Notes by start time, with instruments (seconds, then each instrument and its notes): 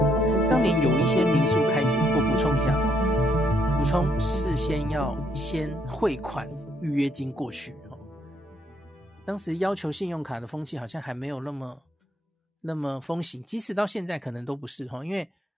Already playing: analog synth bass A1, analog synth pad A3 E4 A4 C5 D5
0.01 synth arpeggio sound D3
0.17 synth arpeggio sound A3
0.34 synth arpeggio sound G3
0.50 synth arpeggio sound E3
0.67 synth arpeggio sound A3
0.84 synth arpeggio sound E3
1.00 synth arpeggio sound C3
1.17 synth arpeggio sound E4
1.34 synth arpeggio sound E3
1.50 analog synth bass A1, synth arpeggio sound A2
1.67 synth arpeggio sound G3
1.84 synth arpeggio sound C3
2.00 synth arpeggio sound E3
2.17 synth arpeggio sound A2
2.34 synth arpeggio sound G3
2.50 synth arpeggio sound D3
2.67 synth arpeggio sound D3
2.84 synth arpeggio sound A3
3.01 synth arpeggio sound G3
3.17 synth arpeggio sound C3
3.34 synth arpeggio sound E3
3.50 synth arpeggio sound A2
3.67 synth arpeggio sound D3
3.84 synth arpeggio sound D3
4.01 synth arpeggio sound D3
4.17 synth arpeggio sound A2
4.34 synth arpeggio sound G3
4.51 synth arpeggio sound C3
4.67 synth arpeggio sound E3
4.84 synth arpeggio sound A2
5.00 synth arpeggio sound G3
5.17 synth arpeggio sound D3
5.34 synth arpeggio sound D3
5.51 synth arpeggio sound A3
5.67 synth arpeggio sound G3
5.84 synth arpeggio sound C3
6.01 synth arpeggio sound E3
6.17 synth arpeggio sound A2
6.34 synth arpeggio sound D3
6.51 synth arpeggio sound D3
6.67 synth arpeggio sound D3
6.84 synth arpeggio sound E2, analog synth bass E2, analog synth pad E3
7.01 synth arpeggio sound D3
7.17 synth arpeggio sound G2
7.34 synth arpeggio sound B2
7.39 analog synth pad B4
7.51 synth arpeggio sound E2
7.67 synth arpeggio sound D3
7.73 analog synth pad G4
7.84 synth arpeggio sound A2
8.01 synth arpeggio sound A2
8.17 synth arpeggio sound E3
8.34 synth arpeggio sound D3
8.51 synth arpeggio sound G2
8.67 synth arpeggio sound B2
8.84 synth arpeggio sound E2
9.01 synth arpeggio sound A2
9.17 synth arpeggio sound A2
9.34 synth arpeggio sound A2
9.51 synth arpeggio sound E2
9.67 synth arpeggio sound D3
9.84 synth arpeggio sound G2
10.01 synth arpeggio sound B2
10.17 synth arpeggio sound E2
10.34 synth arpeggio sound D3
10.51 synth arpeggio sound A2
10.67 synth arpeggio sound A2
10.84 synth arpeggio sound E3
11.01 synth arpeggio sound D3
11.17 synth arpeggio sound E2
11.34 synth arpeggio sound D3
11.51 synth arpeggio sound G3
11.67 synth arpeggio sound E3
11.84 synth arpeggio sound E2
12.01 synth arpeggio sound G3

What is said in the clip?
当年有一些民宿开始，我补充一下哈，补充事先要先汇款预约金过去哈。当时要求信用卡的风气好像还没有那么那么风行，即使到现在可能都不是哈，因为